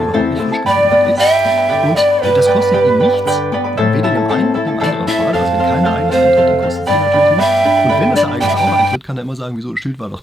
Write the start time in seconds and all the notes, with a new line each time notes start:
Already playing: E2 A4
0.00 E4 C5 A5
0.13 A3 C4 E4 A4 C5 E5 A5
0.39 A3 C4 E4 C5 E5 A5
0.52 E4 C5 A5
0.66 G2 G4 B4 D5 G5 B5
0.91 B3 B4 D5 G5 B5
1.05 B4 D5 B5
1.17 G3 G4 B4 D5 E5 G5 B5
1.44 B3 B4 D5 G5 B5
1.57 B4 D5 B5
1.69 D3 G4 B4 D5 G5 B5
1.96 B3 B4 D5 G5 B5
2.09 B4 D5 B5
2.22 G2 G4 B4 D5 G5 B5
2.47 B3 B4 D5 G5 B5
2.61 B4 D5 B5
2.74 G3 G4 B4 D5 G5 B5
3.00 B3 B4 D5 G5 B5
3.13 B4 D5 B5
3.25 D3 G4 B4 D5 G5 B5
3.52 B3 B4 D5 G5 B5
3.64 B4 D5 B5
3.77 A2 E4 A4 C5 E5 A5
4.04 E4 A4 E5 A5
4.17 E4 A4 A5
4.29 C4 E4 A4 C5 E5 A5
4.54 E4 A4 E5 A5
4.67 E4 A4 A5
4.80 E3 E4 A4 C5 D5 E5 A5
5.07 E4 A4 E5 A5
5.20 E4 A4 A5
5.32 F2 A4 C5 F5 A5
5.58 C4 A4 C5 F5
5.72 C5 F5
5.85 A3 A4 C5 F5
6.10 C4 A4 C5 F5
6.24 C5 F5
6.37 C3 A4 C5 F5
6.62 C4 A4 C5 F5
6.75 C5 F5
6.86 G2 G4 B4 D5 G5 B5
7.13 D4 B4 D5 G5 B5
7.26 B4 D5 B5
7.38 B3 G4 B4 D5 E5 G5 B5
7.64 D4 B4 D5 G5 B5
7.77 B4 D5 B5
7.89 D3 G4 B4 D5 G5 B5
8.15 D4 B4 D5 G5 B5
8.28 B4 D5 B5
8.40 G2 G4 B4 D5 G5 B5
8.49 E5 G5
8.55 G5
8.67 D4 B4 D5 G5 B5
8.79 B4 D5 B5